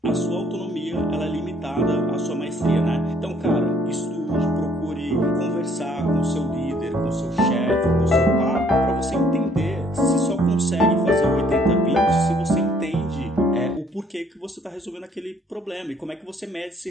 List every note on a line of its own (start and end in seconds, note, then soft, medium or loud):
0.04 0.93 B2 soft
0.04 0.93 F3 soft
0.04 0.94 A3 soft
0.08 0.95 D4 soft
0.92 1.79 E2 soft
0.92 1.80 E3 soft
0.92 1.81 G#3 soft
0.97 1.80 D4 soft
1.77 2.61 B2 medium
1.77 2.62 F3 soft
1.77 2.63 A3 soft
1.82 2.64 D4 medium
2.60 3.45 E2 soft
2.60 3.46 E3 soft
2.60 3.47 G#3 soft
2.65 3.47 D4 soft
3.44 4.29 B2 medium
3.44 4.30 F3 soft
3.44 4.31 A3 soft
3.49 4.32 D4 medium
4.29 5.16 E2 soft
4.29 5.17 E3 soft
4.29 5.17 G#3 soft
4.34 5.18 D4 soft
5.10 6.00 B2 soft
5.10 6.02 F3 soft
5.18 6.04 A3 soft
5.22 6.06 D4 medium
5.98 6.92 E2 soft
5.98 6.94 E3 soft
6.05 6.96 G#3 soft
6.05 6.97 D4 soft
6.50 6.85 E4 soft
6.71 7.03 G#4 soft
6.94 7.33 A1 medium
7.38 7.70 G3 soft
7.38 7.70 A3 soft
7.38 7.70 B3 soft
7.38 7.70 C4 soft
7.38 7.45 A5 medium
7.68 8.12 G4 medium
7.68 8.52 B4 medium
7.68 8.13 D5 medium
7.84 8.22 E1 medium
7.84 8.22 E2 medium
8.11 8.67 G4 soft
8.11 8.67 C5 medium
8.11 8.52 E5 medium
8.26 8.56 G3 soft
8.26 8.57 A3 soft
8.26 8.57 B3 soft
8.26 8.57 C4 medium
8.55 8.69 F5 medium
8.69 9.07 C2 medium
8.69 9.51 A#4 medium
8.69 9.51 E5 medium
8.69 9.50 G5 medium
9.13 9.42 E3 soft
9.13 9.42 A#3 soft
9.13 9.42 C4 soft
9.13 9.42 C#4 medium
9.56 9.92 G1 medium
9.97 10.26 E3 soft
9.97 10.26 A#3 medium
9.97 10.26 C4 soft
9.97 10.26 C#4 medium
10.39 10.75 F2 medium
10.80 11.09 F3 medium
10.80 11.09 G3 soft
10.80 11.09 A3 soft
10.80 11.09 E4 medium
10.80 10.86 A5 medium
11.07 11.50 G4 medium
11.07 11.50 A4 medium
11.07 11.47 D5 medium
11.24 11.59 C2 medium
11.51 12.03 G4 medium
11.51 12.04 A4 medium
11.51 11.94 E5 medium
11.65 11.94 F3 soft
11.65 11.94 G3 soft
11.65 11.94 A3 soft
11.65 11.94 E4 medium
11.94 12.90 B4 medium
11.94 12.91 D5 medium
11.94 13.65 G5 medium
12.07 12.44 E2 medium
12.50 12.79 G3 soft
12.50 12.79 D4 soft
12.50 12.79 E4 medium
12.94 13.32 D#2 medium
13.37 13.68 G3 soft
13.37 13.68 C#4 soft
13.37 13.68 D#4 soft
13.37 13.68 F4 soft